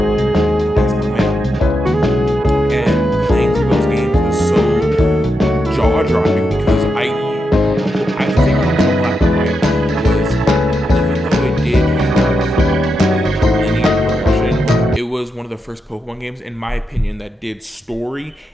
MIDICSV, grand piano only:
0, 0, Header, 1, 2, 480
1, 0, Start_track
1, 0, Key_signature, 4, "minor"
1, 0, Tempo, 421348
1, 1836, Time_signature, 4, 2, 24, 8
1, 17045, End_track
2, 0, Start_track
2, 0, Title_t, "Grand piano"
2, 0, Program_c, 0, 0
2, 0, Note_on_c, 0, 44, 60
2, 0, Note_on_c, 0, 56, 65
2, 0, Note_on_c, 0, 63, 58
2, 0, Note_on_c, 0, 66, 65
2, 0, Note_on_c, 0, 72, 74
2, 221, Note_off_c, 0, 56, 0
2, 224, Note_off_c, 0, 63, 0
2, 226, Note_off_c, 0, 66, 0
2, 229, Note_off_c, 0, 72, 0
2, 377, Note_on_c, 0, 56, 64
2, 387, Note_on_c, 0, 63, 59
2, 393, Note_on_c, 0, 66, 66
2, 401, Note_on_c, 0, 72, 75
2, 633, Note_off_c, 0, 44, 0
2, 695, Note_off_c, 0, 56, 0
2, 700, Note_off_c, 0, 63, 0
2, 704, Note_off_c, 0, 66, 0
2, 708, Note_off_c, 0, 72, 0
2, 862, Note_on_c, 0, 56, 79
2, 868, Note_on_c, 0, 63, 68
2, 878, Note_on_c, 0, 66, 71
2, 883, Note_on_c, 0, 72, 92
2, 1178, Note_off_c, 0, 56, 0
2, 1181, Note_off_c, 0, 63, 0
2, 1186, Note_off_c, 0, 66, 0
2, 1189, Note_off_c, 0, 72, 0
2, 1345, Note_on_c, 0, 56, 75
2, 1352, Note_on_c, 0, 63, 63
2, 1360, Note_on_c, 0, 66, 70
2, 1364, Note_on_c, 0, 72, 81
2, 1659, Note_off_c, 0, 56, 0
2, 1663, Note_off_c, 0, 63, 0
2, 1667, Note_off_c, 0, 66, 0
2, 1669, Note_off_c, 0, 72, 0
2, 1822, Note_on_c, 0, 56, 80
2, 1828, Note_on_c, 0, 61, 68
2, 1829, Note_on_c, 0, 49, 67
2, 1833, Note_on_c, 0, 64, 69
2, 1839, Note_on_c, 0, 71, 91
2, 2138, Note_off_c, 0, 56, 0
2, 2141, Note_off_c, 0, 61, 0
2, 2144, Note_off_c, 0, 64, 0
2, 2146, Note_off_c, 0, 71, 0
2, 2297, Note_on_c, 0, 56, 72
2, 2301, Note_on_c, 0, 61, 66
2, 2309, Note_on_c, 0, 64, 64
2, 2315, Note_on_c, 0, 66, 71
2, 2551, Note_off_c, 0, 49, 0
2, 2615, Note_off_c, 0, 56, 0
2, 2618, Note_off_c, 0, 61, 0
2, 2622, Note_off_c, 0, 64, 0
2, 2624, Note_off_c, 0, 66, 0
2, 2781, Note_on_c, 0, 56, 62
2, 2787, Note_on_c, 0, 61, 63
2, 2793, Note_on_c, 0, 64, 58
2, 2800, Note_on_c, 0, 68, 66
2, 3098, Note_off_c, 0, 56, 0
2, 3101, Note_off_c, 0, 61, 0
2, 3104, Note_off_c, 0, 64, 0
2, 3108, Note_off_c, 0, 68, 0
2, 3266, Note_on_c, 0, 56, 66
2, 3274, Note_on_c, 0, 61, 59
2, 3282, Note_on_c, 0, 64, 59
2, 3290, Note_on_c, 0, 71, 68
2, 3582, Note_off_c, 0, 56, 0
2, 3585, Note_off_c, 0, 61, 0
2, 3589, Note_off_c, 0, 64, 0
2, 3593, Note_off_c, 0, 71, 0
2, 3745, Note_on_c, 0, 56, 64
2, 3749, Note_on_c, 0, 62, 58
2, 3751, Note_on_c, 0, 46, 57
2, 3756, Note_on_c, 0, 65, 59
2, 3765, Note_on_c, 0, 70, 75
2, 4061, Note_off_c, 0, 56, 0
2, 4063, Note_off_c, 0, 62, 0
2, 4067, Note_off_c, 0, 65, 0
2, 4072, Note_off_c, 0, 70, 0
2, 4230, Note_on_c, 0, 56, 67
2, 4232, Note_on_c, 0, 62, 63
2, 4242, Note_on_c, 0, 65, 63
2, 4246, Note_on_c, 0, 70, 78
2, 4476, Note_off_c, 0, 46, 0
2, 4545, Note_off_c, 0, 56, 0
2, 4546, Note_off_c, 0, 62, 0
2, 4551, Note_off_c, 0, 65, 0
2, 4553, Note_off_c, 0, 70, 0
2, 4712, Note_on_c, 0, 56, 65
2, 4719, Note_on_c, 0, 62, 58
2, 4726, Note_on_c, 0, 65, 61
2, 4732, Note_on_c, 0, 68, 71
2, 5027, Note_off_c, 0, 56, 0
2, 5030, Note_off_c, 0, 62, 0
2, 5034, Note_off_c, 0, 65, 0
2, 5037, Note_off_c, 0, 68, 0
2, 5197, Note_on_c, 0, 56, 63
2, 5204, Note_on_c, 0, 62, 58
2, 5211, Note_on_c, 0, 65, 59
2, 5216, Note_on_c, 0, 67, 76
2, 5510, Note_off_c, 0, 56, 0
2, 5514, Note_off_c, 0, 62, 0
2, 5517, Note_off_c, 0, 65, 0
2, 5520, Note_off_c, 0, 67, 0
2, 5678, Note_on_c, 0, 57, 64
2, 5684, Note_on_c, 0, 63, 61
2, 5692, Note_on_c, 0, 51, 57
2, 5696, Note_on_c, 0, 66, 62
2, 5700, Note_on_c, 0, 73, 73
2, 5992, Note_off_c, 0, 57, 0
2, 5995, Note_off_c, 0, 63, 0
2, 6001, Note_off_c, 0, 66, 0
2, 6003, Note_off_c, 0, 73, 0
2, 6161, Note_on_c, 0, 57, 70
2, 6166, Note_on_c, 0, 63, 66
2, 6175, Note_on_c, 0, 66, 62
2, 6180, Note_on_c, 0, 73, 75
2, 6410, Note_off_c, 0, 51, 0
2, 6475, Note_off_c, 0, 57, 0
2, 6477, Note_off_c, 0, 63, 0
2, 6482, Note_off_c, 0, 66, 0
2, 6484, Note_off_c, 0, 73, 0
2, 6641, Note_on_c, 0, 57, 66
2, 6645, Note_on_c, 0, 63, 64
2, 6654, Note_on_c, 0, 66, 64
2, 6660, Note_on_c, 0, 73, 75
2, 6956, Note_off_c, 0, 57, 0
2, 6958, Note_off_c, 0, 63, 0
2, 6962, Note_off_c, 0, 66, 0
2, 6965, Note_off_c, 0, 73, 0
2, 7123, Note_on_c, 0, 57, 65
2, 7132, Note_on_c, 0, 63, 62
2, 7138, Note_on_c, 0, 66, 62
2, 7142, Note_on_c, 0, 73, 73
2, 7438, Note_off_c, 0, 57, 0
2, 7442, Note_off_c, 0, 63, 0
2, 7445, Note_off_c, 0, 66, 0
2, 7448, Note_off_c, 0, 73, 0
2, 7601, Note_on_c, 0, 56, 93
2, 7603, Note_on_c, 0, 61, 88
2, 7609, Note_on_c, 0, 44, 93
2, 7611, Note_on_c, 0, 64, 93
2, 7615, Note_on_c, 0, 73, 93
2, 7800, Note_off_c, 0, 56, 0
2, 7802, Note_off_c, 0, 61, 0
2, 7805, Note_off_c, 0, 44, 0
2, 7806, Note_off_c, 0, 64, 0
2, 7809, Note_off_c, 0, 73, 0
2, 8560, Note_on_c, 0, 56, 90
2, 8566, Note_on_c, 0, 60, 85
2, 8571, Note_on_c, 0, 44, 85
2, 8574, Note_on_c, 0, 63, 88
2, 8577, Note_on_c, 0, 72, 89
2, 8761, Note_off_c, 0, 56, 0
2, 8765, Note_off_c, 0, 60, 0
2, 8768, Note_off_c, 0, 44, 0
2, 8769, Note_off_c, 0, 63, 0
2, 8771, Note_off_c, 0, 72, 0
2, 9528, Note_on_c, 0, 59, 71
2, 9533, Note_on_c, 0, 63, 66
2, 9539, Note_on_c, 0, 49, 67
2, 9543, Note_on_c, 0, 64, 61
2, 9549, Note_on_c, 0, 73, 78
2, 9843, Note_off_c, 0, 59, 0
2, 9845, Note_off_c, 0, 63, 0
2, 9850, Note_off_c, 0, 64, 0
2, 9853, Note_off_c, 0, 73, 0
2, 10007, Note_on_c, 0, 59, 79
2, 10014, Note_on_c, 0, 63, 67
2, 10018, Note_on_c, 0, 64, 67
2, 10027, Note_on_c, 0, 71, 77
2, 10258, Note_off_c, 0, 49, 0
2, 10322, Note_off_c, 0, 59, 0
2, 10326, Note_off_c, 0, 63, 0
2, 10328, Note_off_c, 0, 64, 0
2, 10332, Note_off_c, 0, 71, 0
2, 10485, Note_on_c, 0, 56, 72
2, 10492, Note_on_c, 0, 62, 64
2, 10495, Note_on_c, 0, 52, 64
2, 10501, Note_on_c, 0, 64, 66
2, 10508, Note_on_c, 0, 71, 81
2, 10801, Note_off_c, 0, 56, 0
2, 10804, Note_off_c, 0, 62, 0
2, 10809, Note_off_c, 0, 64, 0
2, 10812, Note_off_c, 0, 71, 0
2, 10964, Note_on_c, 0, 56, 65
2, 10969, Note_on_c, 0, 62, 68
2, 10976, Note_on_c, 0, 64, 63
2, 10986, Note_on_c, 0, 71, 81
2, 11215, Note_off_c, 0, 52, 0
2, 11280, Note_off_c, 0, 56, 0
2, 11282, Note_off_c, 0, 62, 0
2, 11285, Note_off_c, 0, 64, 0
2, 11291, Note_off_c, 0, 71, 0
2, 11445, Note_on_c, 0, 57, 75
2, 11451, Note_on_c, 0, 61, 65
2, 11456, Note_on_c, 0, 45, 60
2, 11456, Note_on_c, 0, 68, 62
2, 11461, Note_on_c, 0, 71, 81
2, 11760, Note_off_c, 0, 57, 0
2, 11762, Note_off_c, 0, 61, 0
2, 11765, Note_off_c, 0, 68, 0
2, 11768, Note_off_c, 0, 71, 0
2, 11920, Note_on_c, 0, 57, 82
2, 11925, Note_on_c, 0, 61, 86
2, 11929, Note_on_c, 0, 68, 84
2, 11936, Note_on_c, 0, 71, 101
2, 12174, Note_off_c, 0, 45, 0
2, 12237, Note_off_c, 0, 57, 0
2, 12239, Note_off_c, 0, 61, 0
2, 12241, Note_off_c, 0, 68, 0
2, 12245, Note_off_c, 0, 71, 0
2, 12404, Note_on_c, 0, 57, 82
2, 12413, Note_on_c, 0, 61, 78
2, 12420, Note_on_c, 0, 68, 78
2, 12426, Note_on_c, 0, 71, 97
2, 12718, Note_off_c, 0, 57, 0
2, 12722, Note_off_c, 0, 61, 0
2, 12726, Note_off_c, 0, 68, 0
2, 12729, Note_off_c, 0, 71, 0
2, 12887, Note_on_c, 0, 57, 72
2, 12890, Note_on_c, 0, 61, 67
2, 12898, Note_on_c, 0, 68, 62
2, 12905, Note_on_c, 0, 71, 79
2, 13199, Note_off_c, 0, 57, 0
2, 13200, Note_off_c, 0, 61, 0
2, 13204, Note_off_c, 0, 68, 0
2, 13207, Note_off_c, 0, 71, 0
2, 13360, Note_on_c, 0, 55, 67
2, 13369, Note_on_c, 0, 61, 71
2, 13371, Note_on_c, 0, 51, 62
2, 13373, Note_on_c, 0, 63, 66
2, 13376, Note_on_c, 0, 71, 76
2, 13674, Note_off_c, 0, 55, 0
2, 13679, Note_off_c, 0, 61, 0
2, 13681, Note_off_c, 0, 63, 0
2, 13683, Note_off_c, 0, 71, 0
2, 13838, Note_on_c, 0, 55, 75
2, 13843, Note_on_c, 0, 61, 70
2, 13850, Note_on_c, 0, 63, 64
2, 13857, Note_on_c, 0, 71, 87
2, 14088, Note_off_c, 0, 51, 0
2, 14153, Note_off_c, 0, 55, 0
2, 14155, Note_off_c, 0, 61, 0
2, 14159, Note_off_c, 0, 63, 0
2, 14162, Note_off_c, 0, 71, 0
2, 14318, Note_on_c, 0, 55, 78
2, 14321, Note_on_c, 0, 61, 69
2, 14330, Note_on_c, 0, 63, 68
2, 14335, Note_on_c, 0, 71, 84
2, 14632, Note_off_c, 0, 55, 0
2, 14634, Note_off_c, 0, 61, 0
2, 14638, Note_off_c, 0, 63, 0
2, 14641, Note_off_c, 0, 71, 0
2, 14792, Note_on_c, 0, 55, 69
2, 14801, Note_on_c, 0, 61, 59
2, 14806, Note_on_c, 0, 63, 66
2, 14811, Note_on_c, 0, 66, 81
2, 15108, Note_off_c, 0, 55, 0
2, 15113, Note_off_c, 0, 61, 0
2, 15115, Note_off_c, 0, 63, 0
2, 15118, Note_off_c, 0, 66, 0
2, 15279, Note_on_c, 0, 57, 68
2, 15289, Note_on_c, 0, 64, 65
2, 15290, Note_on_c, 0, 44, 62
2, 15295, Note_on_c, 0, 66, 69
2, 15299, Note_on_c, 0, 72, 79
2, 15591, Note_off_c, 0, 57, 0
2, 15596, Note_off_c, 0, 64, 0
2, 15599, Note_off_c, 0, 66, 0
2, 15601, Note_off_c, 0, 72, 0
2, 15766, Note_on_c, 0, 57, 93
2, 15770, Note_on_c, 0, 64, 84
2, 15776, Note_on_c, 0, 66, 87
2, 15779, Note_on_c, 0, 75, 105
2, 16005, Note_off_c, 0, 44, 0
2, 16074, Note_off_c, 0, 57, 0
2, 16076, Note_off_c, 0, 64, 0
2, 16079, Note_off_c, 0, 66, 0
2, 16080, Note_off_c, 0, 75, 0
2, 16239, Note_on_c, 0, 57, 88
2, 16250, Note_on_c, 0, 64, 82
2, 16256, Note_on_c, 0, 66, 78
2, 16261, Note_on_c, 0, 72, 87
2, 16550, Note_off_c, 0, 57, 0
2, 16555, Note_off_c, 0, 64, 0
2, 16559, Note_off_c, 0, 66, 0
2, 16561, Note_off_c, 0, 72, 0
2, 16716, Note_on_c, 0, 57, 72
2, 16721, Note_on_c, 0, 64, 60
2, 16729, Note_on_c, 0, 66, 65
2, 16735, Note_on_c, 0, 75, 83
2, 17028, Note_off_c, 0, 57, 0
2, 17030, Note_off_c, 0, 64, 0
2, 17034, Note_off_c, 0, 66, 0
2, 17037, Note_off_c, 0, 75, 0
2, 17045, End_track
0, 0, End_of_file